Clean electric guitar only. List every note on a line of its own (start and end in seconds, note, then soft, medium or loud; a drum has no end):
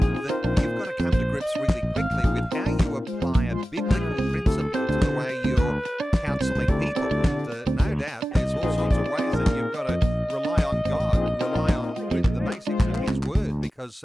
0.16 muted clean electric guitar stroke soft
0.29 0.39 C4 medium
0.44 0.52 D4 medium
0.57 0.67 D4 loud
0.85 muted clean electric guitar stroke soft
1.00 1.08 C4 medium
1.12 1.22 A#3 medium
1.40 muted clean electric guitar stroke soft
1.55 1.64 D4 medium
1.96 2.06 C4 medium
2.38 muted clean electric guitar stroke soft
2.52 2.61 C4 loud
2.66 2.75 D4 medium
2.79 2.89 D4 medium
3.07 muted clean electric guitar stroke soft
3.22 3.30 C4 medium
3.35 3.45 A#3 medium
3.63 muted clean electric guitar stroke soft
3.77 3.86 D4 medium
4.18 4.28 C4 medium
4.61 muted clean electric guitar stroke soft
4.74 4.84 C4 medium
4.89 4.97 D4 medium
5.02 5.11 D4 medium
5.30 muted clean electric guitar stroke soft
5.44 5.53 C4 medium
5.58 5.67 A3 medium
5.85 muted clean electric guitar stroke soft
6.00 6.08 D4 medium
6.41 6.50 C4 medium
6.83 muted clean electric guitar stroke soft
6.96 7.06 C4 loud
7.11 7.19 D4 medium
7.24 7.34 D4 medium
7.52 muted clean electric guitar stroke soft
7.67 7.75 C4 medium
7.80 7.89 A3 loud
8.07 muted clean electric guitar stroke soft
8.22 8.31 D4 medium
8.63 8.72 C4 medium
9.06 muted clean electric guitar stroke soft
9.19 9.28 C4 loud
9.33 9.42 D4 medium
9.46 9.56 D4 loud
9.74 muted clean electric guitar stroke soft
9.89 9.97 C4 medium
10.02 10.11 A#3 loud
10.30 muted clean electric guitar stroke soft
10.45 10.53 D4 medium
10.85 10.95 C4 medium
11.28 muted clean electric guitar stroke soft
11.41 11.50 C4 loud
11.56 11.64 D4 medium
11.68 11.78 D4 medium
11.96 muted clean electric guitar stroke soft
12.11 12.20 C4 medium
12.25 12.34 A#3 medium
12.52 muted clean electric guitar stroke soft
12.67 12.75 D4 medium
13.08 13.17 C4 medium